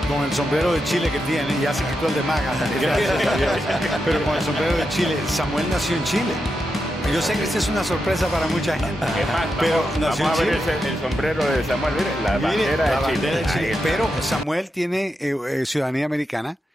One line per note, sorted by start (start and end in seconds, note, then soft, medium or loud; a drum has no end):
0.02 0.14 D2 loud
0.02 0.74 D3 medium
0.02 0.59 D3 medium
0.02 0.60 F#3 medium
0.02 0.75 A3 loud
0.02 0.60 A3 medium
0.02 0.73 D4 loud
0.02 0.61 D4 loud
0.02 kick loud
0.02 crash medium
0.16 0.28 D2 loud
0.31 0.43 D2 medium
0.31 snare loud
0.31 crash medium
0.46 0.58 D2 medium
0.60 0.73 A2 loud
0.60 1.04 D3 medium
0.60 1.04 F#3 medium
0.60 1.04 A3 medium
0.60 1.05 D4 medium
0.60 kick loud
0.60 crash medium
0.75 0.87 D2 medium
0.75 0.88 D3 medium
0.75 0.90 A3 medium
0.75 0.89 D4 medium
0.75 kick medium
0.88 1.00 D2 loud
0.88 1.04 D3 medium
0.88 1.05 A3 medium
0.88 1.05 D4 medium
0.88 snare loud
0.88 crash medium
1.04 1.16 C2 medium
1.04 1.62 C3 loud
1.04 1.77 C3 loud
1.04 1.64 G3 loud
1.04 1.79 G3 loud
1.04 1.62 C4 loud
1.04 1.79 C4 loud
1.04 1.61 E4 loud
1.04 kick loud
1.17 1.29 C2 loud
1.17 crash medium
1.33 1.45 C2 loud
1.45 1.58 C2 loud
1.50 snare loud
1.50 crash medium
1.61 1.73 C2 medium
1.61 2.22 G3 medium
1.61 2.21 C4 medium
1.61 2.21 E4 medium
1.65 2.21 C3 medium
1.78 1.90 C2 loud
1.78 1.92 C3 medium
1.78 1.94 G3 medium
1.78 1.92 C4 loud
1.78 kick loud
1.78 crash medium
1.93 2.04 C2 loud
1.93 2.21 C3 medium
1.93 2.22 G3 medium
1.93 2.21 C4 medium
1.93 kick medium
2.05 2.17 C2 medium
2.05 snare loud
2.05 crash medium
2.21 2.33 C2 medium
2.21 2.94 C3 loud
2.21 2.80 C3 loud
2.21 2.80 G3 medium
2.21 2.95 G3 loud
2.21 2.79 C4 loud
2.21 2.95 C4 loud
2.21 2.78 E4 loud
2.37 2.48 C2 loud
2.37 kick loud
2.37 crash medium
2.51 2.63 C2 medium
2.65 2.76 C2 loud
2.65 snare loud
2.65 crash medium
2.80 2.92 C2 medium
2.80 3.39 C3 medium
2.80 3.39 G3 medium
2.80 3.38 C4 medium
2.80 3.38 E4 loud
2.94 3.06 G2 loud
2.94 3.09 C3 medium
2.94 3.09 G3 medium
2.94 3.08 C4 medium
2.94 kick loud
2.94 crash medium
3.09 3.21 C2 medium
3.09 3.38 C3 medium
3.09 3.39 G3 medium
3.09 3.38 C4 medium
3.09 kick medium
3.24 3.39 F#1 medium
3.24 snare loud
3.24 crash medium
3.38 3.50 G1 medium
3.38 4.09 G2 medium
3.38 3.96 G2 loud
3.38 4.10 D3 loud
3.38 3.97 D3 medium
3.38 4.12 G3 loud
3.38 3.97 G3 medium
3.38 3.96 B3 medium
3.38 3.95 D4 loud
3.38 kick loud
3.52 3.65 G1 loud
3.52 crash medium
3.69 3.80 G1 medium
3.82 3.94 G1 medium
3.82 snare loud
3.82 crash medium
3.96 4.08 G1 medium
3.96 4.53 G2 medium
3.96 4.53 D3 medium
3.96 4.54 G3 medium
3.96 4.55 B3 medium
3.96 4.54 D4 medium
4.10 4.23 G1 loud
4.10 4.25 G2 medium
4.10 4.25 D3 medium
4.10 4.25 G3 medium
4.10 kick loud
4.10 crash medium
4.26 4.37 G1 medium
4.26 4.53 G2 medium
4.26 4.54 D3 medium
4.26 4.56 G3 medium
4.26 kick medium
4.40 4.53 G1 medium
4.40 snare loud
4.40 crash medium
4.54 4.68 G1 medium
4.54 5.12 G2 medium
4.54 5.27 G2 medium
4.54 5.13 D3 loud
4.54 5.28 D3 loud
4.54 5.14 G3 loud
4.54 5.30 G3 loud
4.54 5.13 B3 loud
4.54 5.12 D4 loud
4.70 4.82 G1 loud
4.70 kick loud
4.70 crash medium
4.86 4.97 G1 medium
4.99 5.12 G1 loud
4.99 snare loud
4.99 crash medium
5.13 5.26 G1 medium
5.13 5.72 G2 medium
5.13 5.71 D3 medium
5.13 5.73 G3 medium
5.13 5.73 B3 medium
5.13 5.71 D4 medium
5.28 5.40 D2 loud
5.28 5.42 G2 medium
5.28 5.43 D3 medium
5.28 5.42 G3 medium
5.28 kick loud
5.28 crash medium
5.42 5.55 G1 medium
5.42 5.72 G2 medium
5.42 5.72 D3 medium
5.42 5.74 G3 medium
5.42 kick medium
5.58 5.71 F#1 loud
5.58 snare loud
5.58 crash medium
5.71 5.84 E1 loud
5.71 6.43 E2 loud
5.71 6.45 B2 loud
5.71 6.30 E3 medium
5.71 6.46 E3 loud
5.71 6.31 G3 loud
5.71 6.30 B3 loud
5.71 6.28 E4 loud
5.71 kick loud
5.71 crash loud
5.87 5.99 E1 loud
5.87 crash medium
6.04 6.14 E1 medium
6.16 6.28 E1 loud
6.16 snare loud
6.16 crash medium
6.30 6.42 E1 medium
6.30 6.89 E3 medium
6.30 7.04 G3 medium
6.30 7.04 B3 medium
6.30 6.88 E4 medium
6.45 6.57 E1 loud
6.45 6.59 E2 medium
6.45 6.59 B2 medium
6.45 6.58 E3 loud
6.45 kick loud
6.45 crash medium
6.60 6.72 E1 loud
6.60 6.89 E2 medium
6.60 6.89 B2 medium
6.60 6.88 E3 medium
6.60 kick medium
6.75 6.86 E1 medium
6.75 snare loud
6.75 crash medium
6.92 7.02 E1 loud
7.02 7.15 G1 loud
7.02 7.75 G2 medium
7.02 7.60 G2 medium
7.02 7.60 D3 loud
7.02 7.75 D3 medium
7.02 7.61 G3 loud
7.02 7.74 G3 loud
7.02 7.62 B3 medium
7.02 7.62 D4 loud
7.02 kick loud
7.02 crash medium
7.19 7.30 G1 medium
7.34 7.45 G1 medium
7.34 snare loud
7.34 crash medium
7.48 7.59 G1 medium
7.61 7.74 D2 loud
7.61 8.18 G2 medium
7.61 8.18 D3 medium
7.61 8.18 G3 medium
7.61 8.19 B3 medium
7.61 8.19 D4 medium
7.61 kick loud
7.61 snare medium
7.76 7.88 G1 loud
7.76 7.89 G2 medium
7.76 7.90 D3 medium
7.76 7.90 G3 medium
7.90 8.03 G1 loud
7.90 8.18 G2 medium
7.90 8.19 D3 medium
7.90 8.19 G3 medium
7.90 mid tom loud
8.05 8.16 E1 medium
8.05 floor tom medium
8.19 8.34 G1 loud
8.19 9.35 G2 medium
8.19 8.48 G2 medium
8.19 9.36 D3 medium
8.19 8.49 D3 medium
8.19 9.37 G3 medium
8.19 8.49 G3 loud
8.19 9.38 B3 medium
8.19 9.36 D4 medium
8.19 9.38 G4 loud
8.19 kick loud
8.19 crash loud
8.19 crash medium
8.35 8.48 G1 medium
8.35 kick medium
8.48 8.61 G1 medium
8.48 8.63 G2 medium
8.48 8.63 D3 medium
8.48 snare loud
8.48 crash medium
8.62 8.77 G1 medium
8.79 9.07 G1 medium
8.79 8.92 G2 medium
8.79 8.92 D3 medium
8.79 kick loud
8.79 crash medium
9.08 9.22 G1 medium
9.08 9.34 G2 medium
9.08 9.35 D3 loud
9.08 9.35 G3 loud
9.08 snare loud
9.08 crash medium
9.23 9.37 G1 medium
9.23 kick medium
9.35 9.65 G1 medium
9.35 9.64 G2 medium
9.35 10.53 G2 medium
9.35 9.64 D3 loud
9.35 10.53 D3 loud
9.35 9.64 G3 loud
9.35 10.54 G3 medium
9.35 10.53 B3 medium
9.35 10.54 D4 medium
9.35 12.89 G4 loud
9.35 kick loud
9.35 crash medium
9.52 kick medium
9.65 9.94 G1 medium
9.65 9.94 G2 loud
9.65 9.94 D3 loud
9.65 9.94 G3 loud
9.65 snare loud
9.65 crash medium
9.94 10.09 G1 loud
9.94 10.09 G2 medium
9.94 10.09 D3 loud
9.94 kick loud
9.94 crash medium
10.11 10.24 G1 medium
10.24 10.52 D#2 loud
10.24 10.52 G2 medium
10.24 10.53 D3 loud
10.24 10.52 G3 loud
10.24 snare loud
10.24 crash medium
10.39 kick medium
10.52 10.68 E1 loud
10.52 10.81 E2 medium
10.52 10.81 B2 medium
10.52 10.81 E3 loud
10.52 11.54 E3 medium
10.52 11.54 G3 medium
10.52 11.56 B3 medium
10.52 11.56 E4 medium
10.52 kick loud
10.52 crash medium
10.68 10.82 E1 medium
10.68 kick medium
10.82 10.96 E1 medium
10.82 10.96 E2 medium
10.82 10.96 B2 medium
10.82 10.96 E3 medium
10.82 10.96 G3 medium
10.82 snare loud
10.82 crash medium
10.97 11.11 E1 medium
11.11 11.39 E1 loud
11.11 11.24 E2 medium
11.11 11.25 B2 loud
11.11 11.25 E3 medium
11.11 11.25 G3 loud
11.11 kick loud
11.11 crash medium
11.39 11.54 D2 medium
11.39 11.55 E2 medium
11.39 11.55 B2 loud
11.39 11.55 E3 medium
11.39 11.54 G3 medium
11.39 11.55 B3 loud
11.39 snare loud
11.39 crash medium
11.54 11.69 C2 medium
11.54 12.71 C3 loud
11.54 12.85 G3 loud
11.54 12.72 C4 loud
11.54 12.72 E4 loud
11.54 kick loud
11.69 11.97 C2 medium
11.69 11.98 C3 medium
11.69 11.98 G3 medium
11.69 11.98 C4 loud
11.69 crash medium
11.85 kick medium
11.98 12.26 C2 medium
11.98 12.27 C3 medium
11.98 12.27 G3 medium
11.98 12.28 C4 medium
11.98 snare loud
11.98 crash medium
12.28 12.42 C2 medium
12.28 12.42 C3 medium
12.28 12.42 G3 medium
12.28 kick loud
12.28 crash medium
12.43 12.57 C2 medium
12.56 12.85 C2 medium
12.56 12.86 C3 loud
12.56 12.86 G3 loud
12.56 12.86 C4 loud
12.56 snare medium
12.72 floor tom medium
12.85 13.00 G1 loud
12.85 14.02 G2 medium
12.85 13.14 G2 medium
12.85 14.03 D3 medium
12.85 13.14 D3 medium
12.85 14.04 G3 medium
12.85 13.15 G3 loud
12.85 14.04 B3 medium
12.85 14.03 D4 medium
12.85 kick loud
12.85 crash medium
13.01 13.15 G1 medium
13.01 kick medium
13.15 13.30 G1 loud
13.15 13.29 G2 medium
13.15 13.29 D3 medium
13.15 snare loud
13.15 crash medium
13.30 13.44 G1 medium
13.43 13.72 G1 loud
13.43 13.58 G2 medium
13.43 13.58 D3 medium
13.43 kick loud
13.43 crash medium
13.73 13.88 G1 loud
13.73 14.02 G2 medium
13.73 14.02 D3 medium
13.73 14.03 G3 loud
13.73 snare loud
13.73 crash medium
13.89 14.03 G1 medium
13.89 kick medium
14.03 14.31 G1 medium
14.03 14.43 G2 medium
14.03 14.31 G2 medium
14.03 14.31 D3 loud
14.03 14.43 D3 medium
14.03 14.32 G3 loud
14.03 14.43 G3 medium
14.03 14.43 B3 loud
14.03 14.43 D4 loud
14.03 kick medium
14.03 crash medium
14.18 kick medium
14.32 14.43 G1 loud
14.32 14.43 G2 medium
14.32 14.43 D3 loud
14.32 14.43 G3 loud
14.32 snare loud
14.32 crash medium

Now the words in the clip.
con el sombrero de Chile que tiene, ya se quitó el de maga, gracias a Dios. Pero con el sombrero de Chile, Samuel nació en Chile. Yo sé que esta es una sorpresa para mucha gente. Es más, vamos, pero vamos nació a ver Chile. el, el sombrero de Samuel. Mire, la Mire, bandera de la Chile. bandera de Chile. Pero Samuel tiene eh, eh, ciudadanía americana.